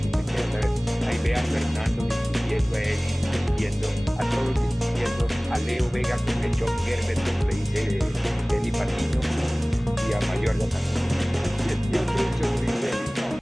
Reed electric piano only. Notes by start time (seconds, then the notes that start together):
0.14 D#4
0.27 A#3
0.38 A#3
0.63 G#4
0.77 A#3
0.87 A#3
1.51 C#4
1.76 A#3
2.00 A#3
2.35 A#3
2.49 G#4
2.74 A#3
3.23 C#4
3.34 A#3
3.48 G#4
4.07 D#4
4.22 A#3
4.32 A#3
4.56 G#4
4.70 A#3
4.81 A#3
5.20 F4
5.44 C#4
5.69 F4
5.94 A#3
6.29 A#3
6.43 G#4
6.67 A#3
7.16 C#4
7.27 A#3
7.41 G#4
8.01 D#4
8.15 A#3
8.25 A#3
8.49 G#4
8.64 A#3
8.74 A#3
9.37 C#4
9.62 A#3
9.87 A#3
10.22 A#3
10.36 G#4
10.61 A#3
11.10 C#4
11.20 A#3
11.34 G#4
11.94 D#4
12.08 A#3
12.19 A#3
12.43 G#4
12.57 A#3
12.68 A#3
13.31 D#4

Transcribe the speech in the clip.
que usted quiera saber. Ahí ve a Fernando discutiendo, a Eli discutiendo, a todos discutiendo, a Leo Vega con Mechón Gerber, como le dice de Eli Patiño, y a Mayorga también. El tío, Trucho le dice Eli, no,